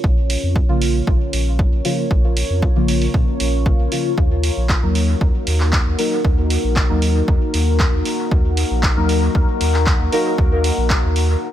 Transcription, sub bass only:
0.04 0.37 A#1 loud
0.43 0.61 F2 medium
0.69 1.01 A#1 loud
1.07 1.17 A#1 medium
1.33 1.66 A#1 loud
1.72 1.81 A#1 medium
2.11 2.43 A#1 loud
2.50 2.68 F2 medium
2.76 3.08 A#1 loud
3.14 3.23 A#2 medium
3.40 3.73 A#1 medium
3.79 3.88 A#1 medium
4.18 4.50 D#2 loud
4.57 4.75 A#1 medium
4.83 5.15 D#2 loud
5.21 5.30 D#2 medium
5.47 5.80 D#2 loud
5.86 5.95 D#2 medium
6.25 6.57 D#2 loud
6.64 6.82 A#1 medium
6.90 7.22 D#2 loud
7.28 7.37 D#2 medium
7.54 7.87 D#2 loud
7.93 8.02 D#2 medium
8.31 8.64 D#2 loud
8.71 8.89 A#1 medium
8.97 9.29 D#2 loud
9.35 9.44 D#2 medium
9.61 9.94 D#2 loud
10.00 10.09 D#2 medium
10.38 10.71 D#2 loud
10.77 10.95 A#1 medium
11.03 11.36 D#2 loud

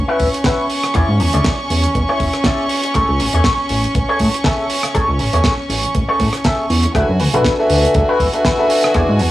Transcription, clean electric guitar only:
0.08 0.27 E4 loud
0.08 0.27 F#4 medium
0.08 0.27 B4 loud
0.45 0.64 E4 medium
0.45 0.64 F#4 medium
0.45 0.64 B4 medium
0.84 muted clean electric guitar stroke soft
0.95 1.09 E4 loud
0.95 1.09 G#4 medium
0.95 1.09 D5 loud
1.20 muted clean electric guitar stroke medium
1.34 1.52 E4 medium
1.34 1.52 G#4 medium
1.34 1.52 D5 loud
1.70 muted clean electric guitar stroke soft
1.95 muted clean electric guitar stroke soft
2.09 2.27 E4 medium
2.09 2.27 G#4 medium
2.09 2.27 C#5 loud
2.45 2.64 E4 medium
2.45 2.65 G#4 medium
2.45 2.65 D5 medium
2.84 muted clean electric guitar stroke soft
2.95 3.09 G#4 loud
2.95 3.09 A4 medium
2.95 3.09 C#5 loud
3.20 muted clean electric guitar stroke medium
3.34 3.52 G#4 medium
3.34 3.52 A4 medium
3.34 3.52 C#5 medium
3.70 muted clean electric guitar stroke soft
3.95 muted clean electric guitar stroke soft
4.09 4.27 G#4 loud
4.09 4.27 A4 medium
4.09 4.27 C#5 loud
4.45 4.64 G#4 medium
4.45 4.64 A4 medium
4.45 4.64 E5 medium
4.83 muted clean electric guitar stroke soft
4.94 5.09 G#4 loud
4.94 5.09 A4 medium
4.94 5.09 C#5 loud
5.20 muted clean electric guitar stroke medium
5.33 5.52 G#4 medium
5.33 5.52 A4 medium
5.33 5.52 C#5 medium
5.70 muted clean electric guitar stroke soft
5.95 muted clean electric guitar stroke soft
6.09 6.27 G#4 medium
6.09 6.27 A4 medium
6.09 6.27 C#5 loud
6.45 6.64 G#4 medium
6.45 6.64 A4 medium
6.45 6.64 E5 medium
6.84 muted clean electric guitar stroke soft
6.95 7.09 E4 medium
6.95 7.09 F#4 loud
6.95 7.09 B4 loud
7.20 muted clean electric guitar stroke medium
7.34 7.52 E4 medium
7.34 7.52 F#4 medium
7.34 7.52 B4 medium
7.70 muted clean electric guitar stroke soft
7.95 muted clean electric guitar stroke soft
8.08 8.27 E4 loud
8.08 8.27 F#4 medium
8.08 8.27 B4 loud
8.45 8.64 E4 medium
8.45 8.64 F#4 medium
8.45 8.64 B4 medium
8.84 muted clean electric guitar stroke soft
8.95 9.09 E4 loud
8.95 9.09 G#4 medium
8.95 9.09 D5 loud
9.20 muted clean electric guitar stroke medium

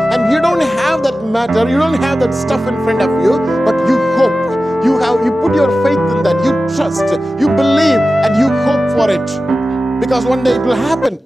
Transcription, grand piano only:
0.00 1.45 C2 medium
0.00 1.50 G2 soft
0.00 0.46 C3 soft
0.00 0.95 E3 soft
0.00 1.44 G3 medium
1.49 5.42 F2 medium
1.98 3.92 C3 soft
2.47 4.42 A3 medium
2.97 4.92 C4 medium
3.47 5.42 E4 medium
5.47 7.43 G2 medium
5.97 7.43 E3 medium
6.46 7.44 E4 medium
6.96 7.45 G4 medium
7.47 9.44 G2 medium
7.97 9.44 D3 soft
8.47 9.45 B3 medium
8.98 9.47 D4 medium
9.48 11.06 C2 medium
9.48 11.06 C3 medium
10.48 11.06 G3 soft
10.48 11.06 C4 soft
10.48 11.06 E4 soft

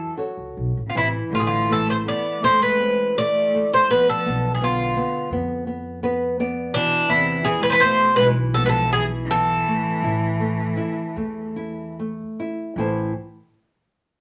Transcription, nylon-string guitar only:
0.00 0.16 E3 medium
0.17 0.80 F#4 soft
0.17 0.79 A4 soft
0.17 0.80 C#5 soft
0.95 3.87 E3 medium
1.33 1.68 A3 medium
1.69 2.05 A3 soft
2.06 2.42 A3 soft
2.43 2.80 A3 medium
2.80 3.17 C4 medium
3.18 3.53 A3 medium
3.55 3.90 A3 soft
3.90 4.25 B3 medium
4.26 4.60 B3 medium
4.62 4.96 B3 medium
4.97 5.31 B3 medium
5.33 5.66 B3 medium
5.67 6.02 B3 medium
6.03 6.38 B3 medium
6.03 6.36 B4 medium
6.40 6.74 B3 medium
6.40 6.72 D5 medium
6.76 7.44 E3 medium
7.10 7.45 B3 medium
7.45 7.81 E3 medium
7.83 8.18 B2 medium
8.20 8.55 E3 medium
8.57 8.92 B3 medium
8.94 9.30 E3 medium
9.31 9.66 B3 soft
9.68 10.39 A3 medium
10.04 10.39 E4 medium
10.40 10.76 A3 medium
10.77 11.15 E4 medium
11.17 11.56 A3 soft
11.56 11.96 E4 medium
11.99 12.37 A3 medium
12.40 12.76 E4 soft
12.78 13.12 A2 soft
12.78 13.12 E3 soft
12.78 13.12 E4 soft
12.78 13.12 A4 soft
12.78 13.12 C5 soft
12.78 13.13 A5 medium

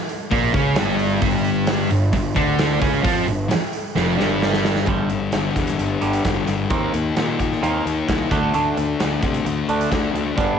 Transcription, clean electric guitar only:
4.88 5.09 G2 medium
4.88 5.09 D3 medium
4.88 5.09 G3 loud
5.10 5.31 G2 medium
5.10 5.31 D3 medium
5.34 5.54 G2 medium
5.34 5.54 D3 medium
5.56 5.76 G2 medium
5.56 5.76 D3 medium
5.78 5.99 G2 medium
5.78 5.99 D3 medium
6.01 6.23 G2 medium
6.01 6.23 D3 medium
6.01 6.23 G3 medium
6.24 6.45 G2 medium
6.24 6.45 D3 medium
6.47 6.68 G2 medium
6.47 6.68 D3 medium
6.70 6.92 D#3 medium
6.70 6.92 A#3 loud
6.70 6.92 C4 loud
6.94 7.14 D#3 medium
6.94 7.14 A#3 medium
7.17 7.37 D#3 medium
7.17 7.37 A#3 medium
7.39 7.60 D#3 medium
7.39 7.60 A#3 medium
7.62 7.83 D#3 medium
7.62 7.84 A#3 loud
7.62 7.84 C4 loud
7.85 8.05 D#3 medium
7.85 8.06 A#3 medium
8.08 8.29 D#3 medium
8.08 8.29 A#3 medium
8.31 8.52 D3 medium
8.31 8.53 A3 medium
8.31 8.53 D4 medium
8.54 8.75 D3 medium
8.54 8.76 A3 loud
8.54 8.76 D4 loud
8.77 8.98 D3 medium
8.77 8.98 A3 medium
9.00 9.20 D3 medium
9.00 9.21 A3 medium
9.23 9.43 D3 medium
9.23 9.43 A3 medium
9.46 9.66 D3 medium
9.46 9.67 A3 medium
9.69 9.90 D3 medium
9.69 9.90 A3 loud
9.69 9.91 D4 loud
9.91 10.12 D3 medium
9.91 10.12 A3 medium
10.14 10.35 D3 medium
10.14 10.35 A3 medium
10.37 10.58 G3 medium
10.37 10.58 B3 loud
10.37 10.58 D4 loud

